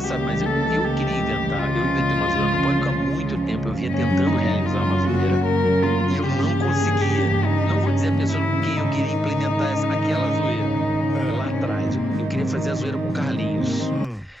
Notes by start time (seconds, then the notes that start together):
Already playing: C#2
0.04 C#3 G4
0.08 A#3
0.25 E3 G3
0.45 C#3 A#3 A4
0.65 E3
0.69 G3
0.84 C#3 A#3 G4
1.04 E3 G3
1.23 C#3 A#3
1.41 E3 G3
1.59 C#3 G#3 F4
1.80 F3 C#4
1.98 C#3 G#3
2.17 F3 C#4
2.38 C#3 G#3
2.56 F3 C#4
2.77 C#3 G#3
2.96 F3 C#4
3.15 C#3 G#3
3.34 F3 C#4
3.52 C#3 G#3
3.70 F3 C#4
3.89 F#2 C#3 A#3 C#4
4.10 F#3 C#4
4.27 C#3 A#3 D#4
4.48 F#3 C#4
4.65 C#3 A#3 F4
4.85 F#3 C#4
5.04 C#3 A#3 F#4
5.25 F#3 C#4
5.45 C#3 A#3 A#4
5.64 F#3 C#4
5.82 C#3 A#3 F4
6.00 F#3 C#4
6.20 G2 C#3 G4
6.25 C#4
6.40 E3 A#3
6.60 C#3 C#4 G#4
6.80 E3 A#3
7.01 C#3 C#4 G4
7.22 E3 A#3
7.43 C#3 C#4 D#4
7.65 E3 A#3
7.86 C#3 C#4
7.90 C#4
8.09 E3
8.13 A#3
8.30 C#3 E4
8.36 C#4
8.54 E3
8.59 A#3
8.76 G#2 C#3 D#4
8.80 C#4
9.00 D#3 D#4
9.22 C#3 C#4
9.45 D#3 D#4
9.67 C#3 C#4
9.89 D#3 D#4
10.10 C#3 C#4
10.33 D#3 D#4
10.56 C#3 C#4
10.77 D#3 D#4
11.00 C#3 C#4
11.23 D#3 D#4
11.44 C3 C4 C#4
11.66 D#3 C4 D#4
11.88 C3 A#3 C4
12.10 D#3 G#3 D#4
12.31 C3 F#3 C4
12.52 D#3 F3 D#4
12.72 C3 D#3 C4
12.93 D#3 F3 D#4
13.14 C3 F#3 C4
13.36 D#3 G#3 D#4
13.57 C3 A#3 C4
13.78 D#3 C4 D#4
13.98 C#2 G#3 C#4